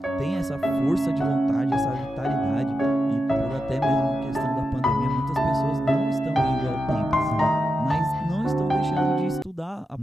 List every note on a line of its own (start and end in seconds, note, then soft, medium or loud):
0.04 0.61 F#2 soft
0.04 0.62 C#5 medium
0.63 1.17 C#3 soft
0.63 1.17 A3 soft
0.63 1.17 C#4 soft
0.63 1.20 E5 medium
1.20 1.68 C#3 soft
1.20 1.68 A3 soft
1.20 1.69 C#4 soft
1.20 1.71 F#5 medium
1.72 2.24 A1 soft
1.72 2.25 G#5 medium
2.25 2.76 C#3 soft
2.25 2.76 A3 soft
2.25 2.76 C#4 soft
2.25 2.79 F#5 medium
2.79 3.26 C#3 soft
2.79 3.27 A3 soft
2.79 3.27 C#4 soft
2.79 3.30 C#5 medium
3.29 3.82 A1 medium
3.29 3.83 E5 medium
3.82 4.32 C#3 soft
3.82 4.32 A3 soft
3.82 4.32 E4 soft
3.82 4.35 G#5 medium
4.35 4.81 C#3 soft
4.35 4.81 A3 soft
4.35 4.81 E4 medium
4.35 4.84 A5 medium
4.84 5.36 C#2 soft
4.84 5.36 B5 medium
5.36 5.85 C#3 soft
5.36 5.85 A3 soft
5.36 5.85 E4 soft
5.36 5.88 A5 medium
5.87 6.33 C#3 soft
5.87 6.33 A3 soft
5.87 6.34 E4 medium
5.87 6.37 E5 medium
6.36 6.87 C2 medium
6.36 7.14 G5 medium
6.88 7.37 D#3 soft
6.88 7.37 A3 soft
6.88 7.37 D#4 soft
7.13 7.40 C6 medium
7.39 7.87 D#3 soft
7.39 7.87 A3 soft
7.39 7.87 D#4 medium
7.39 7.90 A#5 medium
7.90 8.42 D2 soft
7.90 8.70 A5 medium
8.44 8.94 D3 soft
8.44 8.95 C4 soft
8.44 8.95 F#4 soft
8.70 8.97 G5 medium
8.97 9.42 D3 soft
8.97 9.42 C4 soft
8.97 9.42 F#4 soft
8.97 9.42 F#5 medium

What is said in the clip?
têm essa força de vontade, essa vitalidade. E por até mesmo questão da pandemia, muitas pessoas não estão indo ao templo Sim. mas não estão deixando de estudar a Uhum.